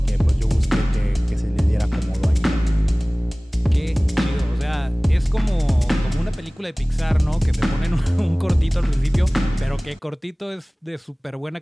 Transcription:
Already playing: F1
0.08 closed hi-hat, shaker
0.20 kick
0.29 closed hi-hat
0.41 shaker
0.51 kick, open hi-hat
0.63 shaker
0.72 snare, closed hi-hat
0.94 closed hi-hat
1.15 A#1, closed hi-hat
1.28 closed hi-hat
1.59 A#1, kick, closed hi-hat
1.80 closed hi-hat, shaker
1.93 snare
2.02 closed hi-hat
2.14 shaker
2.23 kick, open hi-hat
2.36 shaker
2.45 A1, snare, closed hi-hat
2.67 closed hi-hat, shaker
2.75 G#1
2.88 A#1, closed hi-hat
3.01 closed hi-hat
3.31 closed hi-hat
3.53 A#1, closed hi-hat, shaker
3.66 kick
3.75 closed hi-hat
3.87 shaker
3.96 kick, open hi-hat
4.09 shaker
4.18 snare, closed hi-hat
4.39 A#1, closed hi-hat
4.61 closed hi-hat
4.73 closed hi-hat
5.04 F1, kick, closed hi-hat
5.26 closed hi-hat, shaker
5.38 snare
5.47 closed hi-hat
5.60 shaker
5.69 kick, open hi-hat
5.81 shaker
5.90 snare, closed hi-hat
6.12 closed hi-hat, shaker
6.33 closed hi-hat
6.46 closed hi-hat
6.77 D#1, closed hi-hat
6.98 closed hi-hat, shaker
7.11 kick
7.20 closed hi-hat
7.32 shaker
7.41 kick, open hi-hat
7.54 shaker
7.63 snare, closed hi-hat
7.85 closed hi-hat
8.06 F2, closed hi-hat
8.19 closed hi-hat
8.49 F1, kick, closed hi-hat
8.71 closed hi-hat, shaker
8.84 snare
8.93 closed hi-hat
9.05 shaker
9.14 kick, open hi-hat
9.27 shaker
9.36 snare, closed hi-hat
9.57 closed hi-hat, shaker
9.79 closed hi-hat
9.91 closed hi-hat

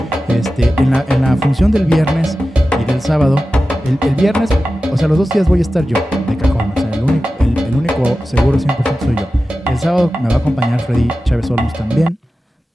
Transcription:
0.12 bombo rim, cowbell, djembe slap, high conga, djembe tone
0.29 cowbell, high conga, djembe tone
0.46 djembe slap, high conga
0.61 bombo low, cowbell, djembe slap, djembe tone, high conga, djembe bass, low conga
0.78 bombo rim, djembe tone, high conga
0.93 cowbell, djembe slap, high conga
1.10 bombo rim, cowbell, djembe slap, djembe tone, high conga
1.26 high conga, djembe tone, low conga
1.42 bombo rim, djembe slap
1.59 bombo rim, bombo low, djembe tone, djembe bass
1.75 cowbell, djembe slap, high conga
1.92 djembe slap, high conga, low conga
2.07 bombo rim, cowbell, djembe slap, djembe tone
2.24 cowbell, high conga
2.40 bombo rim, djembe slap, djembe tone, high conga
2.56 bombo low, cowbell, djembe slap, djembe tone, high conga, djembe bass, low conga
2.72 bombo rim, djembe slap, high conga
2.88 cowbell, djembe slap, high conga
3.05 bombo rim, cowbell, djembe slap, djembe tone, high conga
3.21 high conga, djembe tone, low conga
3.37 bombo rim, cowbell
3.53 bombo rim, bombo low, djembe slap, djembe tone, djembe bass
3.70 cowbell, djembe slap, high conga
3.86 high conga, low conga
4.02 bombo rim, cowbell, djembe slap, djembe tone
4.18 cowbell, high conga
4.34 bombo rim, djembe slap, high conga
4.50 bombo low, cowbell, djembe slap, djembe tone, high conga, djembe bass, low conga
4.65 bombo rim, djembe slap, high conga
4.83 cowbell, high conga, djembe tone
4.98 bombo rim, cowbell, djembe slap, djembe tone, high conga
5.15 high conga, low conga
5.31 bombo rim, cowbell
5.47 bombo rim, bombo low, djembe tone, djembe bass
5.63 djembe slap, high conga
5.80 high conga, low conga
5.95 bombo rim, cowbell, djembe slap, djembe tone
6.12 cowbell, djembe slap, high conga
6.28 bombo rim, djembe slap, high conga, djembe tone
6.44 bombo rim, bombo low, cowbell, djembe slap, djembe tone, high conga, low conga, djembe bass
6.60 bombo rim, high conga
6.76 bombo rim, cowbell, djembe tone
6.92 bombo rim, cowbell, djembe slap, djembe tone
7.08 bombo rim, high conga, djembe tone, low conga
7.24 bombo rim, cowbell
7.40 bombo rim, bombo low, djembe tone, djembe bass
7.56 cowbell, djembe slap, djembe tone, high conga
7.73 djembe slap, high conga, low conga
7.89 bombo rim, cowbell, djembe slap, djembe tone
8.05 bombo rim, cowbell, high conga
8.21 bombo rim, djembe slap, high conga
8.36 bombo low, cowbell, djembe slap, djembe tone, low conga, djembe bass
8.52 djembe slap, high conga, djembe tone
8.69 bombo rim, cowbell
8.85 bombo rim, cowbell, djembe slap, high conga, djembe tone
9.01 bombo rim, high conga, djembe tone, low conga, djembe bass
9.17 bombo rim, cowbell, high conga
9.34 bombo low, djembe tone
9.49 cowbell, djembe slap, high conga
9.66 bombo rim, high conga, djembe bass, low conga
9.82 cowbell, djembe slap, high conga, djembe tone
9.98 cowbell, high conga
10.14 bombo rim, high conga
10.30 bombo low, cowbell, djembe tone, djembe bass, low conga
10.46 djembe slap, high conga, djembe tone
10.62 bombo rim, cowbell
10.78 bombo rim, cowbell, djembe slap, djembe tone, high conga
10.94 bombo rim, high conga, djembe tone, low conga, djembe bass
11.10 bombo rim, cowbell
11.26 bombo low, djembe tone
11.43 djembe slap, djembe tone, high conga
11.58 bombo rim, high conga, low conga, djembe bass
11.74 cowbell, djembe slap, high conga, djembe tone
11.91 cowbell, high conga

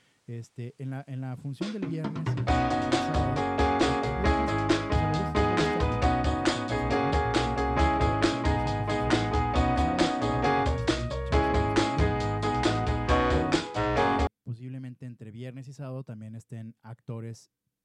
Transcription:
1.61 snare
1.82 high tom
2.04 mid tom
2.16 mid tom
2.26 floor tom
2.37 floor tom
2.47 B1 B3 C#4 D#4 F#4, kick, crash, tambourine
2.69 F#1 B3 C#4 D#4 F#4, closed hi-hat, tambourine
2.81 closed hi-hat
2.91 B3 C#4 D#4 F#4, snare, clap, closed hi-hat, tambourine
3.13 G#1 B3 C#4 D#4 F#4, kick, snare, closed hi-hat, tambourine
3.36 F#1 A#3 C#4 F#4 G#4, closed hi-hat, tambourine
3.58 F#2 A#3 C#4 F#4 G#4, kick, snare, closed hi-hat, tambourine
3.79 C#2 A#3 C#4 F#4 G#4, snare, clap, closed hi-hat, tambourine
4.02 B1 A#3 C#4 F#4 G#4, closed hi-hat, tambourine
4.14 C2
4.24 C#2 G#3 C#4 E4 G#4, kick, closed hi-hat, tambourine
4.47 G#1 G#3 C#4 E4 G#4, closed hi-hat, tambourine
4.58 closed hi-hat
4.69 G#3 C#4 E4 G#4, snare, clap, closed hi-hat, tambourine
4.90 G#1 G#3 B3 D#4 G#4, kick, closed hi-hat, tambourine
5.13 D#2, closed hi-hat, tambourine
5.35 G#2 G#3 B3 D#4 G#4, kick, closed hi-hat, tambourine
5.57 D#2 G#3 B3 D#4 G#4, snare, clap, closed hi-hat, tambourine
5.80 A1 G#3 B3 D#4 B4, kick, closed hi-hat, tambourine
5.91 A#1, closed hi-hat
6.02 B1 B3 C#4 D#4 F#4, kick, closed hi-hat, tambourine
6.24 F#1 B3 C#4 D#4 F#4, kick, closed hi-hat, tambourine
6.46 B3 C#4 D#4 F#4, snare, clap, closed hi-hat, tambourine
6.68 A#1 B3 C#4 D#4 G#4, closed hi-hat, tambourine
6.79 B1
6.90 F#1 A#3 C#4 F#4 G#4, closed hi-hat
7.12 A#3 C#4 F#4 G#4, kick, closed hi-hat, tambourine
7.23 A#1
7.34 B1 A#3 C#4 F#4 G#4, snare, clap, closed hi-hat, tambourine
7.56 C2 A#3 C#4 F#4 G#4, closed hi-hat
7.76 C#2 G#3 C#4 E4 G#4, kick, closed hi-hat, tambourine
7.99 G#1 G#3 C#4 E4 G#4, kick, closed hi-hat, tambourine
8.21 G#3 C#4 E4 G#4, snare, clap, closed hi-hat, tambourine
8.44 G#1 G#3 B3 D#4 G#4 A#5, kick, closed hi-hat, tambourine
8.55 B1
8.66 G#1 G#5, closed hi-hat, tambourine
8.88 G#3 B3 D#4 G#4, closed hi-hat, tambourine
9.00 B1
9.10 A1 G#3 B3 D#4 G#4 F#5, snare, clap, closed hi-hat, tambourine
9.31 A#1 G#3 B3 D#4 G#4 G#5, kick, closed hi-hat, tambourine
9.54 B1 B3 C#4 D#4 F#4, kick, closed hi-hat, tambourine
9.76 B3 C#4 D#4 F#4, kick, closed hi-hat, tambourine
9.98 B3 C#4 D#4 F#4, snare, clap, closed hi-hat, tambourine
10.20 A#1 B3 C#4 D#4 G#4, closed hi-hat, tambourine
10.33 B1
10.42 F#1 A#3 C#4 F#4 G#4, closed hi-hat
10.66 A#4 C#5, kick, closed hi-hat, tambourine
10.77 A#1, closed hi-hat
10.87 B1 D#5, snare, clap, closed hi-hat, tambourine
10.99 closed hi-hat
11.10 C2 A#4 C#5, closed hi-hat, tambourine
11.32 C#2 G#3 C#4 E4 G#4, kick, closed hi-hat, tambourine
11.54 G#1 G#3 C#4 E4 G#4, kick, closed hi-hat, tambourine
11.76 G#3 C#4 E4 G#4, snare, clap, closed hi-hat, tambourine
11.98 G#1 G#3 B3 D#4 G#4, kick, closed hi-hat, tambourine
12.10 B1
12.20 G#1, closed hi-hat, tambourine
12.42 G#3 B3 D#4 G#4, closed hi-hat, tambourine
12.53 B1, closed hi-hat
12.64 A1 G#3 B3 D#4 F#4, snare, clap, closed hi-hat, tambourine
12.75 closed hi-hat
12.86 A#1 G#3 B3 D#4 G#4, kick, closed hi-hat, tambourine
13.08 B1 B2 B3 C#4 D#4 F#4, kick, closed hi-hat, tambourine
13.30 F#1 B3 C#4 D#4 F#4, kick, closed hi-hat, tambourine
13.52 G#4 B4, snare, clap, closed hi-hat, tambourine
13.74 A#1 G#2 D#5 F#5, closed hi-hat, tambourine
13.86 B1
13.96 F#1 F#2 A#3 C#4 F#4 G#4, closed hi-hat, tambourine
14.18 A#3 C#4 F#4 G#4, kick, closed hi-hat, tambourine

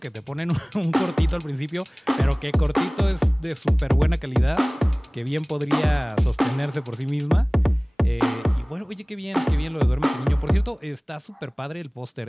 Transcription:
0.04 closed hi-hat
0.15 closed hi-hat
0.27 closed hi-hat
0.38 closed hi-hat
0.50 closed hi-hat
0.72 closed hi-hat
0.84 closed hi-hat
0.95 snare, clap, closed hi-hat
1.06 closed hi-hat
1.18 kick, closed hi-hat
1.29 closed hi-hat
1.40 closed hi-hat
1.63 closed hi-hat
1.69 closed hi-hat
1.74 closed hi-hat
1.80 closed hi-hat
1.86 closed hi-hat
1.97 closed hi-hat
2.08 snare, clap, closed hi-hat
2.20 kick, closed hi-hat
2.31 closed hi-hat
2.54 kick, closed hi-hat
2.65 closed hi-hat
2.77 snare, clap, closed hi-hat
2.88 closed hi-hat
3.00 kick, closed hi-hat
3.11 closed hi-hat
3.22 kick, closed hi-hat
3.45 closed hi-hat
3.51 closed hi-hat
3.56 closed hi-hat
3.62 closed hi-hat
3.68 kick, closed hi-hat
3.79 closed hi-hat
3.90 kick, closed hi-hat
4.02 kick, closed hi-hat
4.13 closed hi-hat
4.36 kick, closed hi-hat
4.47 closed hi-hat
4.58 snare, clap, closed hi-hat
4.70 closed hi-hat
4.81 kick, closed hi-hat
4.93 closed hi-hat
5.04 closed hi-hat
5.27 closed hi-hat
5.32 closed hi-hat
5.38 closed hi-hat
5.44 closed hi-hat
5.49 closed hi-hat
5.61 closed hi-hat
5.72 snare, clap, closed hi-hat
5.83 kick, closed hi-hat
5.95 closed hi-hat
6.02 closed hi-hat
6.10 closed hi-hat
6.17 kick, open hi-hat
6.29 closed hi-hat
6.40 snare, clap, closed hi-hat
6.52 closed hi-hat
6.63 closed hi-hat
6.74 closed hi-hat
6.86 closed hi-hat
6.93 closed hi-hat
7.01 closed hi-hat
7.09 closed hi-hat
7.20 closed hi-hat
7.31 kick
7.54 kick
7.65 kick
7.99 kick
8.22 snare, clap
8.45 kick
9.36 snare, clap
9.47 kick
9.81 kick
10.04 snare, clap
10.27 kick
10.49 kick

